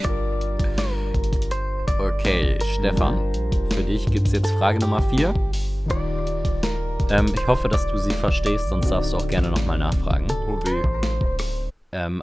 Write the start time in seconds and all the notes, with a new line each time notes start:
0.00 G3 D4
0.04 G1 F4 G4 D5, kick, closed hi-hat
0.09 A#4
0.41 closed hi-hat
0.59 G1, kick, closed hi-hat
0.78 A#4, snare, closed hi-hat
1.14 G1, kick, closed hi-hat
1.24 closed hi-hat
1.33 kick, closed hi-hat
1.42 closed hi-hat
1.51 C5, closed hi-hat
1.88 G1 D5, kick, closed hi-hat
2.24 A1, snare, closed hi-hat
2.43 G1, kick
2.61 A#4, closed hi-hat
2.79 F1
2.93 G3 D4
2.97 G1 F4 G4, kick, closed hi-hat
3.02 C5
3.34 A#1, closed hi-hat
3.52 F1, kick, closed hi-hat
3.71 snare, closed hi-hat
4.07 G2, kick, closed hi-hat
4.17 closed hi-hat
4.25 kick, closed hi-hat
4.35 closed hi-hat
4.44 A4, closed hi-hat
4.81 G4, closed hi-hat
4.99 G1, kick
5.18 snare, closed hi-hat
5.36 G1, kick
5.53 open hi-hat
5.86 D#3 D#4
5.90 D#1 F4 G4 D5, kick, closed hi-hat
5.95 D5
6.27 closed hi-hat
6.45 D#1, kick, closed hi-hat
6.63 A#4, snare, closed hi-hat
7.00 D#1, kick, closed hi-hat
7.09 closed hi-hat
7.18 kick, closed hi-hat
7.27 closed hi-hat
7.36 C5, closed hi-hat
7.73 D#1 D5, kick, closed hi-hat
8.10 snare, closed hi-hat
8.28 D#1, kick
8.46 D5, closed hi-hat
8.65 A#1
8.79 D3 C4
8.83 D1 D#4 F#4, kick, closed hi-hat
8.88 D5
9.19 closed hi-hat
9.32 closed hi-hat
9.38 A1, kick, cross-stick
9.44 closed hi-hat
9.56 snare, closed hi-hat
9.92 D1, kick, closed hi-hat
10.11 kick
10.29 A4, closed hi-hat
10.66 C5, closed hi-hat
10.84 A1, kick
11.03 snare, closed hi-hat
11.21 D1, kick
11.39 cross-stick, open hi-hat